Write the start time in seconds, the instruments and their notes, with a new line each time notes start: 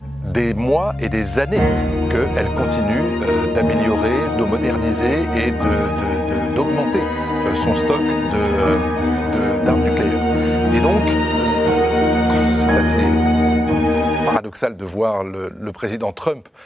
Already playing: synth drone C#2
0.54 violin section D5
0.88 violin section F5
1.55 double bass section D#2, synth drone D#2, cello section D#2 D#3, viola section F3 A#3, synth texture D#4 D#5 A#5, violin section A#4 D#5 F#5 A#5 D#6, sub drop
1.89 viola section F3 A#3, cello section D#4, violin section A#4 D#5
2.23 cello section D#2 D#3, viola section F3 A#3, violin section A#4 D#5
2.56 cello section D#3, viola section A#3 F4, violin section A#4 D#5 G#5, felt piano F6
2.91 cello section D#2 D#4, viola section A#3 F4, violin section A#4 D#5 A#5
3.24 viola section F#3 F4, cello section D#4, violin section A#4 D#5, felt piano A#4 A#5
3.58 double bass section D#2, cello section D#2 D#3, viola section A#3 F4, violin section A#4 D#5 G#5
3.91 viola section A#3 F4, cello section D#4, violin section A#4 D#5
4.25 cello section D#2 D#3, viola section F3 A#3, violin section A#4 D#5 F#5
4.59 cello section D#3, viola section A#3 F4, violin section A#4 D#5
4.92 cello section D#2 D#4, viola section F3 A#3, violin section A#4 D#5 F#5
5.25 viola section F3 A#3, cello section D#4, violin section A#4 D#5
5.59 synth drone D#2, double bass section D#2, cello section D#2 D#3, viola section B3 D#4, synth texture B3 D#4 G#5, violin section A#4 D#5 G#5, felt piano D#5 D#6
5.93 viola section B3 D#4, cello section D#4, violin section A#4 D#5
6.27 cello section D#2 D#3, viola section B3 D#4, violin section A#4 D#5
6.61 cello section D#3, viola section B3 D#4, violin section A#4 D#5 A#5
6.95 cello section D#2 D#4, viola section B3 D#4, violin section A#4 D#5 B5
7.29 viola section B3 D#4, cello section D#4, violin section A#4 D#5
7.62 double bass section D#2, cello section D#2 D#3, viola section B3 D#4, violin section A#4 D#5 A#5
7.96 viola section B3 D#4, cello section D#4, violin section A#4 D#5
8.29 cello section D#2 D#3, viola section B3 D#4, violin section A#4 D#5 G#5
8.63 cello section D#3, viola section B3 D#4, violin section A#4 D#5, felt piano D6
8.97 cello section D#2 D#4, viola section B3 D#4, violin section A#4 D#5 F#5
9.31 viola section B3 D#4, cello section D#4, violin section A#4 D#5
9.64 synth drone D#2, cello section D#2 D#3, double bass section D#2, viola section F3 A#3, synth texture D#4 A#4 A#5, violin section A#4 D#5 F#5 D#6 F6
9.98 cello section D#4
10.32 cello section D#3
10.65 cello section D#3, violin section G#5
11.00 cello section D#4, violin section A#5 F#6
11.34 cello section D#4
11.67 cello section D#3, violin section F#5
11.90 violin section F#6
12.01 cello section D#4
12.34 cello section D#3
12.68 cello section D#3, violin section D#5, felt piano G#5 G#6
13.01 cello section D#4, violin section F#5
13.35 cello section D#4
13.68 cello section D#2 D#3, double bass section D#2, synth texture B3 G#4, viola section B3 D#4, violin section A#4 D#5 G#5
14.03 cello section D#4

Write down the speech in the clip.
des mois et des années qu'elle continue euh, d'améliorer, de moderniser et d'augmenter euh, son stock euh, d'armes nucléaires. Et donc, c'est assez paradoxal de voir le, président Trump,